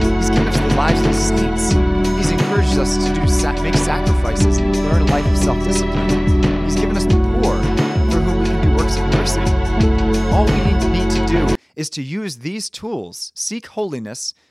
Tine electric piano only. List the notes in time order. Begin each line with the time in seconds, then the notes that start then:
Already playing: A3 E4 A4
0.02 A3 E4 F#4
0.88 A3 E4 F#4
1.04 A3 E4 A4
1.69 G3 D4
1.75 F#4
2.70 G3 D4
2.76 F#4
4.39 G3 D4
4.44 G4
5.40 G3 D4 F#4
6.08 G3 D4 F#4
6.76 G3 D4 F#4
7.07 A3 E4
7.13 F#4
8.08 A3 E4
8.14 F#4
9.77 A3 E4
9.83 A4
10.80 A3 E4 F#4
11.47 A3 E4 F#4